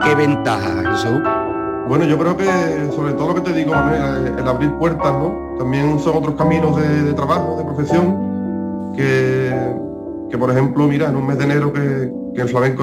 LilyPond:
\new Staff \with { instrumentName = "Grand piano" } { \time 9/8 \key a \mixolydian \tempo 4. = 43 << { <fis'' b'' d''' fis'''>4 <g'' cis''' e''' g'''>8 <e'' a'' cis''' e'''>4. <cis'' fis'' a'' cis'''>8 r4 | <eis'' ais'' cis''' eis'''>4. <cis'' g'' ais'' cis'''>4. <b' ees'' g'' b''>4 <a' d'' f'' a''>8 | <a' d'' fis'' a''>4. <g' cis'' e'' g''>2~ <g' cis'' e'' g''>8 r8 | } \\ { a,16 cis'16 g'16 e'16 fis'16 e'16 g'16 e'16 g'16 e'16 cis'16 d'16 cis'16 g'16 e'16 cis'16 d'16 cis'16 | cis,16 cis'16 eis'16 dis'16 eis'16 dis'16 eis'16 dis'16 eis'16 dis'16 cis'16 dis'16 f,16 c'16 g'16 ees'16 f'16 ees'16 | g,16 b16 e'16 d'16 e'16 d'16 e'16 d'16 e'16 d'16 b16 cis'16 b16 e'16 d'16 b16 cis'16 b16 | } >> }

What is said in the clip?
qué ventajas, Jesús? Bueno, yo creo que sobre todo lo que te digo, Manuel, el abrir puertas, ¿no? También son otros caminos de, trabajo, de profesión, que, que, por ejemplo, mira, en un mes de enero que, que, el flamenco